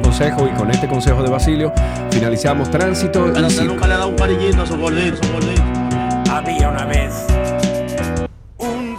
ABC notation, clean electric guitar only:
X:1
M:4/4
L:1/8
Q:"Swing 16ths" 1/4=87
K:Bm
V:1 name="Clean electric guitar"
[B,,F] A, F D F, F D E, | [E,G] B, G D F, ^A E A | [B,,F] A, F D F, F D E, |]